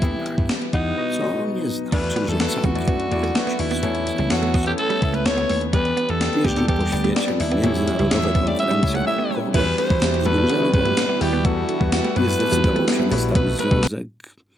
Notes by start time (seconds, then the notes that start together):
Already playing: E4
0.02 E2 E3 G3 B3 E4 G4 E5, kick, closed hi-hat
0.26 closed hi-hat
0.38 G2, kick
0.49 snare, closed hi-hat
0.62 closed hi-hat
0.73 E2 B3 D#4 E4 G4 F#5, kick, closed hi-hat
0.97 B2 F#3 B3 D#4 F#4 D#5
1.20 B3 D#4 F#4 D#5
1.92 E2 E3 F#3 A3 D4 E4 F#4 B4 D5, kick, closed hi-hat, crash
2.04 muted clean electric guitar stroke, closed hi-hat
2.16 B3, closed hi-hat
2.28 E2 A4, closed hi-hat
2.39 A3 E4 F#4 B4, muted clean electric guitar stroke, snare, closed hi-hat
2.52 closed hi-hat
2.64 E2 A3 F#4, kick, closed hi-hat
2.75 A3 D4 E4 F#4 D5, closed hi-hat
2.88 F#2 B3 F#4, kick, closed hi-hat
3.00 closed hi-hat
3.11 E2 A3 E4 F#4 D5, muted clean electric guitar stroke, closed hi-hat
3.23 A3, closed hi-hat
3.35 A3 E4 F#4 B4, snare, closed hi-hat
3.47 B3, closed hi-hat
3.59 D#2 E4, muted clean electric guitar stroke, open hi-hat
3.71 B3, closed hi-hat
3.82 E2 E3 A3 B3 C#4 E4 A4 C#5, closed hi-hat
3.95 closed hi-hat
4.07 muted clean electric guitar stroke, closed hi-hat
4.18 C#2 G3, closed hi-hat
4.30 E2 B3 E4 F#4 A4 C#5, muted clean electric guitar stroke, snare, closed hi-hat
4.42 A3, closed hi-hat
4.54 E2 B3, kick, closed hi-hat
4.65 B3 E4 G4 A4 C#5, closed hi-hat
4.78 A4, closed hi-hat
4.90 G3, closed hi-hat
5.01 C#2 B3 E4 A4 E5, muted clean electric guitar stroke, kick, closed hi-hat
5.14 A3 B4, closed hi-hat
5.25 C#2 B3 E4 A4 C#5, muted clean electric guitar stroke, snare, closed hi-hat
5.37 B3, closed hi-hat
5.49 D#2 A3, open hi-hat
5.61 closed hi-hat
5.73 E2 E3 G3 B3 D4 G4 B4 D5, kick, closed hi-hat
5.85 muted clean electric guitar stroke, closed hi-hat
5.97 B3, closed hi-hat
6.09 E2 A4, closed hi-hat
6.20 B3 D4 G4 D5, muted clean electric guitar stroke, snare, closed hi-hat
6.33 closed hi-hat
6.45 D2 A3 G4, kick, closed hi-hat
6.56 B3 D4 G4 A4, closed hi-hat
6.68 E2 B3 G4, kick, closed hi-hat
6.81 closed hi-hat
6.92 D2 B3 D4 G4 D5, muted clean electric guitar stroke, closed hi-hat
7.04 A3, closed hi-hat
7.15 B3 D4 G4 D5, snare, closed hi-hat
7.28 B3, closed hi-hat
7.40 D#2 E4, muted clean electric guitar stroke, open hi-hat
7.52 B3, closed hi-hat
7.63 E2 E3 A3 C#4 E4 G4 C#5, closed hi-hat
7.75 closed hi-hat
7.88 muted clean electric guitar stroke, closed hi-hat
7.99 C#2 G3, closed hi-hat
8.11 E2 A3 E4 G4 C#5 E5, muted clean electric guitar stroke, snare, closed hi-hat
8.23 A3, closed hi-hat
8.35 E2 B3, kick, closed hi-hat
8.46 A3 E4 G4 D5 E5, closed hi-hat
8.59 E5, closed hi-hat
8.71 G3, closed hi-hat
8.82 C#2 A3 E4 G4 C#5, muted clean electric guitar stroke, kick, closed hi-hat
8.94 A3 F#5, closed hi-hat
9.06 A3 E4 G4 E5, muted clean electric guitar stroke
9.19 B3
9.31 A3
9.54 E2 E3 G3 B3 E4 F#4 G4 B4, kick, closed hi-hat, crash
9.67 muted clean electric guitar stroke
9.78 B3 D4 F#4 A4 C5, closed hi-hat
9.89 B2 E3 G3 E4 F#4 B5, kick
10.02 E2 B3 E4 G4, muted clean electric guitar stroke, snare, closed hi-hat, tambourine
10.14 closed hi-hat
10.25 E2 G3 A3 B3 E4 F#4 A4 B4, closed hi-hat
10.38 D4
10.49 B3 E4 G4, closed hi-hat
10.61 G3 B3 E4 F#4 B4
10.73 G2 B4, muted clean electric guitar stroke, kick, closed hi-hat
10.85 A3 B3 E4 G4, closed hi-hat
10.97 snare, closed hi-hat, tambourine
11.09 B3 E4 G4
11.21 D#2 G3 B3 E4 F#4 G4 D5, muted clean electric guitar stroke, open hi-hat
11.33 B3
11.44 E2 E3 G3 A3 B3 E4 F#4 G4 A4 B4, kick, closed hi-hat
11.69 D4 F#4 A4, muted clean electric guitar stroke, closed hi-hat
11.80 E2 G3 B3 E4 F#4 B4, kick
11.92 B3 E4 F#4 G4, muted clean electric guitar stroke, snare, closed hi-hat, tambourine
12.04 A3, closed hi-hat
12.16 F#2 G3 B3 E4 F#4 B4, closed hi-hat
12.40 B3 E4 G4, closed hi-hat
12.51 E2 G3 B3 E4 F#4 B4
12.64 E3, muted clean electric guitar stroke, kick, closed hi-hat
12.76 A3 B3 E4 G4, closed hi-hat
12.88 G3 B3 E4, muted clean electric guitar stroke, snare, closed hi-hat, tambourine
13.00 B3
13.11 A#1 G3 A3 B3 E4 F#4 B4, open hi-hat
13.35 B1 B2 A3 B3 D#4 F#4 B4, kick, closed hi-hat
13.47 muted clean electric guitar stroke
13.59 A3 B4, closed hi-hat
13.71 B2 A3 B3 D#4 F#4 A4, kick
13.83 B1, muted clean electric guitar stroke, snare, closed hi-hat, tambourine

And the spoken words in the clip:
w magii, co nie znaczy, że całkiem porzucił swoje zainteresowania. Jeździł po świecie na międzynarodowe konferencje naukowe i był zadowolony. Nie zdecydował się na stały związek